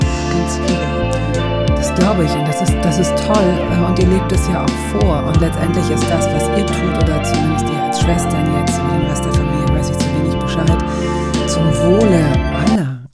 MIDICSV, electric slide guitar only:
0, 0, Header, 1, 2, 480
1, 0, Start_track
1, 0, Key_signature, -1, "minor"
1, 0, Tempo, 666667
1, 9, Time_signature, 4, 2, 24, 8
1, 9184, End_track
2, 0, Start_track
2, 0, Title_t, "Electric slide guitar"
2, 0, Program_c, 0, 29
2, 457, Note_on_c, 0, 74, 66
2, 498, Note_off_c, 0, 74, 0
2, 508, Note_on_c, 0, 72, 85
2, 992, Note_off_c, 0, 72, 0
2, 992, Note_on_c, 0, 74, 94
2, 1343, Note_off_c, 0, 74, 0
2, 1346, Note_on_c, 0, 76, 97
2, 1461, Note_off_c, 0, 76, 0
2, 1468, Note_on_c, 0, 77, 98
2, 1946, Note_on_c, 0, 74, 98
2, 1952, Note_off_c, 0, 77, 0
2, 2629, Note_off_c, 0, 74, 0
2, 4345, Note_on_c, 0, 74, 80
2, 4825, Note_on_c, 0, 76, 98
2, 4831, Note_off_c, 0, 74, 0
2, 5184, Note_off_c, 0, 76, 0
2, 5187, Note_on_c, 0, 77, 92
2, 5297, Note_off_c, 0, 77, 0
2, 5300, Note_on_c, 0, 79, 94
2, 5788, Note_off_c, 0, 79, 0
2, 5791, Note_on_c, 0, 77, 91
2, 6471, Note_off_c, 0, 77, 0
2, 8190, Note_on_c, 0, 74, 81
2, 8654, Note_on_c, 0, 76, 104
2, 8674, Note_off_c, 0, 74, 0
2, 8986, Note_off_c, 0, 76, 0
2, 9018, Note_on_c, 0, 77, 90
2, 9135, Note_off_c, 0, 77, 0
2, 9138, Note_on_c, 0, 79, 88
2, 9184, Note_off_c, 0, 79, 0
2, 9184, End_track
0, 0, End_of_file